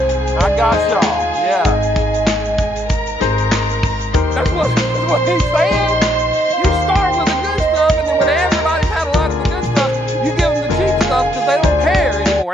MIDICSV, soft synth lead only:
0, 0, Header, 1, 2, 480
1, 0, Start_track
1, 0, Tempo, 624350
1, 1267, Time_signature, 4, 2, 24, 8
1, 9567, End_track
2, 0, Start_track
2, 0, Title_t, "Soft synth lead"
2, 0, Program_c, 0, 80
2, 0, Note_on_c, 0, 72, 95
2, 321, Note_on_c, 0, 74, 106
2, 332, Note_off_c, 0, 72, 0
2, 561, Note_on_c, 0, 75, 102
2, 572, Note_off_c, 0, 74, 0
2, 754, Note_on_c, 0, 79, 76
2, 765, Note_off_c, 0, 75, 0
2, 814, Note_on_c, 0, 77, 118
2, 825, Note_off_c, 0, 79, 0
2, 1282, Note_on_c, 0, 75, 97
2, 1294, Note_off_c, 0, 77, 0
2, 2714, Note_off_c, 0, 75, 0
2, 3690, Note_on_c, 0, 72, 86
2, 4128, Note_off_c, 0, 72, 0
2, 4159, Note_on_c, 0, 74, 89
2, 4402, Note_on_c, 0, 75, 96
2, 4413, Note_off_c, 0, 74, 0
2, 5018, Note_on_c, 0, 77, 112
2, 5030, Note_off_c, 0, 75, 0
2, 5305, Note_on_c, 0, 80, 86
2, 5316, Note_off_c, 0, 77, 0
2, 5360, Note_on_c, 0, 79, 110
2, 5371, Note_off_c, 0, 80, 0
2, 5833, Note_off_c, 0, 79, 0
2, 5843, Note_on_c, 0, 75, 99
2, 6763, Note_off_c, 0, 75, 0
2, 7516, Note_on_c, 0, 72, 91
2, 7960, Note_off_c, 0, 72, 0
2, 7999, Note_on_c, 0, 74, 105
2, 8216, Note_off_c, 0, 74, 0
2, 8236, Note_on_c, 0, 75, 101
2, 8474, Note_on_c, 0, 77, 110
2, 8486, Note_off_c, 0, 75, 0
2, 8950, Note_off_c, 0, 77, 0
2, 8955, Note_on_c, 0, 74, 97
2, 9567, Note_off_c, 0, 74, 0
2, 9567, End_track
0, 0, End_of_file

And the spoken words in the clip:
I got y'all. Yeah. That's what, that's what he's saying. You start with the good stuff, and then when everybody's had a lot of the good stuff, you give them the cheap stuff because they don't care anymore.